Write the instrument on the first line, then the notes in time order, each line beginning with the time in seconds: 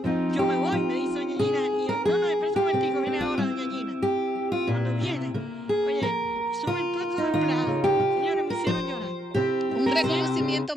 steel-string acoustic guitar
0.04 F2 F3 C4 D#4 F4
0.39 G4
0.72 F3 F4
1.39 C3 G#4
1.89 A#4
2.05 F3 G#4
2.56 G4
2.73 C3 C4
3.07 C4
3.21 F4
3.38 G3 E4
4.02 G2 G4
4.52 F4
4.67 A#2 E4
5.01 C3
5.34 C#3 A#3
5.69 G#4
6.01 F3 A#4
6.67 C#3 F4
7.18 D#4
7.34 D#3 F4
7.67 C#3
7.84 G4
7.99 C3 F4
8.50 A#4
8.67 F3 C5
9.34 C3 C4 E4 G4
9.71 E4
9.86 A#4
10.04 C3 C5
10.40 C#3